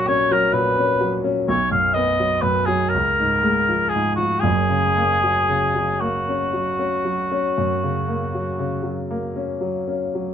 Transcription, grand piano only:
0, 0, Header, 1, 2, 480
1, 0, Start_track
1, 0, Key_signature, 6, "major"
1, 0, Tempo, 933126
1, 1246, Tempo, 990099
1, 1726, Tempo, 1041667
1, 2197, Time_signature, 12, 3, 24, 8
1, 3646, Tempo, 1022147
1, 4942, End_track
2, 0, Start_track
2, 0, Title_t, "Grand piano"
2, 0, Program_c, 0, 0
2, 0, Control_c, 0, 64, 127
2, 0, Note_on_c, 0, 34, 60
2, 0, Note_on_c, 0, 46, 48
2, 0, Note_on_c, 0, 54, 53
2, 0, Note_on_c, 0, 61, 49
2, 44, Note_off_c, 0, 61, 0
2, 44, Note_on_c, 0, 61, 59
2, 112, Note_off_c, 0, 54, 0
2, 160, Note_on_c, 0, 54, 57
2, 231, Note_off_c, 0, 61, 0
2, 273, Note_off_c, 0, 46, 0
2, 273, Note_on_c, 0, 46, 49
2, 349, Note_off_c, 0, 54, 0
2, 401, Note_on_c, 0, 61, 48
2, 466, Note_off_c, 0, 46, 0
2, 517, Note_on_c, 0, 54, 51
2, 591, Note_off_c, 0, 61, 0
2, 639, Note_on_c, 0, 61, 54
2, 710, Note_off_c, 0, 54, 0
2, 741, Note_off_c, 0, 34, 0
2, 758, Note_off_c, 0, 61, 0
2, 764, Note_on_c, 0, 35, 60
2, 766, Control_c, 0, 64, 0
2, 852, Control_c, 0, 64, 127
2, 882, Note_on_c, 0, 42, 46
2, 1008, Note_on_c, 0, 59, 49
2, 1074, Note_off_c, 0, 42, 0
2, 1130, Note_on_c, 0, 54, 41
2, 1200, Note_off_c, 0, 59, 0
2, 1249, Note_on_c, 0, 42, 49
2, 1321, Note_off_c, 0, 54, 0
2, 1370, Note_on_c, 0, 54, 46
2, 1439, Note_off_c, 0, 42, 0
2, 1468, Note_off_c, 0, 35, 0
2, 1488, Note_off_c, 0, 54, 0
2, 1495, Control_c, 0, 64, 0
2, 1498, Note_on_c, 0, 37, 50
2, 1587, Control_c, 0, 64, 127
2, 1620, Note_on_c, 0, 44, 40
2, 1734, Note_on_c, 0, 56, 50
2, 1802, Note_off_c, 0, 44, 0
2, 1852, Note_on_c, 0, 53, 39
2, 1915, Note_off_c, 0, 56, 0
2, 1972, Note_on_c, 0, 44, 41
2, 2034, Note_off_c, 0, 53, 0
2, 2081, Note_on_c, 0, 53, 40
2, 2156, Note_off_c, 0, 44, 0
2, 2185, Note_off_c, 0, 37, 0
2, 2195, Note_on_c, 0, 30, 55
2, 2198, Note_on_c, 0, 42, 56
2, 2200, Note_off_c, 0, 53, 0
2, 2205, Control_c, 0, 64, 0
2, 2295, Control_c, 0, 64, 127
2, 2316, Note_on_c, 0, 49, 43
2, 2442, Note_on_c, 0, 58, 42
2, 2514, Note_off_c, 0, 49, 0
2, 2565, Note_on_c, 0, 54, 40
2, 2637, Note_off_c, 0, 58, 0
2, 2682, Note_on_c, 0, 49, 36
2, 2759, Note_off_c, 0, 54, 0
2, 2804, Note_on_c, 0, 54, 44
2, 2877, Note_off_c, 0, 49, 0
2, 2922, Note_on_c, 0, 58, 45
2, 2997, Note_off_c, 0, 54, 0
2, 3050, Note_on_c, 0, 61, 41
2, 3116, Note_off_c, 0, 58, 0
2, 3165, Note_on_c, 0, 54, 36
2, 3240, Note_off_c, 0, 61, 0
2, 3284, Note_on_c, 0, 61, 44
2, 3358, Note_off_c, 0, 54, 0
2, 3402, Note_on_c, 0, 54, 42
2, 3477, Note_off_c, 0, 61, 0
2, 3524, Note_on_c, 0, 61, 44
2, 3595, Note_off_c, 0, 54, 0
2, 3625, Note_off_c, 0, 30, 0
2, 3627, Note_off_c, 0, 42, 0
2, 3646, Note_on_c, 0, 42, 42
2, 3715, Note_off_c, 0, 61, 0
2, 3767, Note_on_c, 0, 49, 41
2, 3881, Note_on_c, 0, 58, 40
2, 3954, Note_off_c, 0, 49, 0
2, 4005, Note_on_c, 0, 54, 38
2, 4069, Note_off_c, 0, 58, 0
2, 4121, Note_on_c, 0, 49, 39
2, 4190, Note_off_c, 0, 54, 0
2, 4233, Note_on_c, 0, 54, 40
2, 4307, Note_off_c, 0, 49, 0
2, 4363, Note_on_c, 0, 58, 42
2, 4423, Note_off_c, 0, 54, 0
2, 4483, Note_on_c, 0, 61, 41
2, 4549, Note_off_c, 0, 58, 0
2, 4599, Note_on_c, 0, 54, 41
2, 4672, Note_off_c, 0, 61, 0
2, 4725, Note_on_c, 0, 61, 36
2, 4794, Note_off_c, 0, 54, 0
2, 4852, Note_on_c, 0, 54, 37
2, 4920, Note_off_c, 0, 61, 0
2, 4942, Note_off_c, 0, 42, 0
2, 4942, Note_off_c, 0, 54, 0
2, 4942, End_track
0, 0, End_of_file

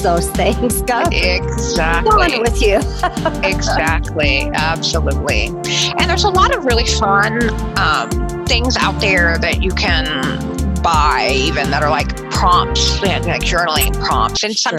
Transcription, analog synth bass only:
0, 0, Header, 1, 2, 480
1, 0, Start_track
1, 0, Key_signature, -2, "minor"
1, 0, Tempo, 705882
1, 1677, Time_signature, 4, 2, 24, 8
1, 9771, End_track
2, 0, Start_track
2, 0, Title_t, "Analog synth bass"
2, 0, Program_c, 0, 38
2, 0, Note_on_c, 0, 36, 94
2, 180, Note_off_c, 0, 36, 0
2, 238, Note_on_c, 0, 36, 97
2, 420, Note_off_c, 0, 36, 0
2, 477, Note_on_c, 0, 36, 85
2, 568, Note_off_c, 0, 36, 0
2, 716, Note_on_c, 0, 36, 92
2, 808, Note_off_c, 0, 36, 0
2, 836, Note_on_c, 0, 36, 94
2, 928, Note_off_c, 0, 36, 0
2, 957, Note_on_c, 0, 36, 84
2, 1139, Note_off_c, 0, 36, 0
2, 1196, Note_on_c, 0, 31, 82
2, 1379, Note_off_c, 0, 31, 0
2, 1436, Note_on_c, 0, 31, 88
2, 1528, Note_off_c, 0, 31, 0
2, 1676, Note_on_c, 0, 31, 93
2, 1859, Note_off_c, 0, 31, 0
2, 1917, Note_on_c, 0, 31, 90
2, 2099, Note_off_c, 0, 31, 0
2, 2157, Note_on_c, 0, 31, 89
2, 2339, Note_off_c, 0, 31, 0
2, 2397, Note_on_c, 0, 31, 77
2, 2579, Note_off_c, 0, 31, 0
2, 2637, Note_on_c, 0, 31, 88
2, 2728, Note_off_c, 0, 31, 0
2, 2756, Note_on_c, 0, 43, 91
2, 2848, Note_off_c, 0, 43, 0
2, 2877, Note_on_c, 0, 31, 99
2, 3059, Note_off_c, 0, 31, 0
2, 3115, Note_on_c, 0, 31, 80
2, 3207, Note_off_c, 0, 31, 0
2, 3356, Note_on_c, 0, 38, 96
2, 3539, Note_off_c, 0, 38, 0
2, 3597, Note_on_c, 0, 38, 96
2, 3688, Note_off_c, 0, 38, 0
2, 3836, Note_on_c, 0, 38, 94
2, 4019, Note_off_c, 0, 38, 0
2, 4076, Note_on_c, 0, 38, 99
2, 4259, Note_off_c, 0, 38, 0
2, 4317, Note_on_c, 0, 38, 85
2, 4408, Note_off_c, 0, 38, 0
2, 4557, Note_on_c, 0, 38, 94
2, 4648, Note_off_c, 0, 38, 0
2, 4678, Note_on_c, 0, 38, 97
2, 4769, Note_off_c, 0, 38, 0
2, 4798, Note_on_c, 0, 38, 81
2, 4980, Note_off_c, 0, 38, 0
2, 5038, Note_on_c, 0, 33, 83
2, 5220, Note_off_c, 0, 33, 0
2, 5277, Note_on_c, 0, 33, 86
2, 5368, Note_off_c, 0, 33, 0
2, 5517, Note_on_c, 0, 38, 97
2, 5700, Note_off_c, 0, 38, 0
2, 5758, Note_on_c, 0, 38, 89
2, 5940, Note_off_c, 0, 38, 0
2, 5997, Note_on_c, 0, 38, 93
2, 6180, Note_off_c, 0, 38, 0
2, 6238, Note_on_c, 0, 38, 77
2, 6420, Note_off_c, 0, 38, 0
2, 6479, Note_on_c, 0, 38, 102
2, 6569, Note_off_c, 0, 38, 0
2, 6596, Note_on_c, 0, 38, 88
2, 6688, Note_off_c, 0, 38, 0
2, 6718, Note_on_c, 0, 26, 85
2, 6809, Note_off_c, 0, 26, 0
2, 6956, Note_on_c, 0, 38, 90
2, 7139, Note_off_c, 0, 38, 0
2, 7197, Note_on_c, 0, 38, 83
2, 7379, Note_off_c, 0, 38, 0
2, 7438, Note_on_c, 0, 36, 101
2, 7528, Note_off_c, 0, 36, 0
2, 7677, Note_on_c, 0, 36, 93
2, 7859, Note_off_c, 0, 36, 0
2, 7917, Note_on_c, 0, 36, 96
2, 8099, Note_off_c, 0, 36, 0
2, 8158, Note_on_c, 0, 36, 82
2, 8249, Note_off_c, 0, 36, 0
2, 8398, Note_on_c, 0, 36, 95
2, 8489, Note_off_c, 0, 36, 0
2, 8517, Note_on_c, 0, 36, 95
2, 8608, Note_off_c, 0, 36, 0
2, 8637, Note_on_c, 0, 36, 85
2, 8820, Note_off_c, 0, 36, 0
2, 8876, Note_on_c, 0, 31, 80
2, 9059, Note_off_c, 0, 31, 0
2, 9118, Note_on_c, 0, 31, 87
2, 9208, Note_off_c, 0, 31, 0
2, 9358, Note_on_c, 0, 31, 95
2, 9540, Note_off_c, 0, 31, 0
2, 9597, Note_on_c, 0, 31, 90
2, 9771, Note_off_c, 0, 31, 0
2, 9771, End_track
0, 0, End_of_file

